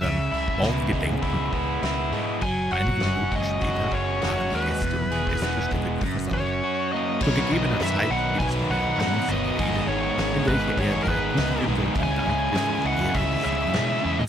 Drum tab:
CC |----------------|----------------|----------------|x---------------|
HH |o-o-o-o-o-o-o-o-|o-o-o-o-o-o-o-o-|o-o-o-o-o-o-----|----o---o---o---|
SD |----o-------o---|----o-------o---|---oo-----------|----o-------o---|
BD |---o--o-o-o-----|o--o--o-o-o-----|o--o--o-o-o-----|o-------o-------|

CC |----------------|----------------|
HH |o---o---o---o---|o---o---o---o---|
SD |----o-------o---|----o-------o---|
BD |o-----o-o-o-----|o-------o-------|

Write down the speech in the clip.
dann morgen gedenken, Einige Minuten später waren die Gäste um den Esstisch der Witwe versammelt. Zu gegebener Zeit hielt dann Herr Jones seine Rede, in welcher er der gütigen Wirtin dankte für die Ehre, die sie ihm und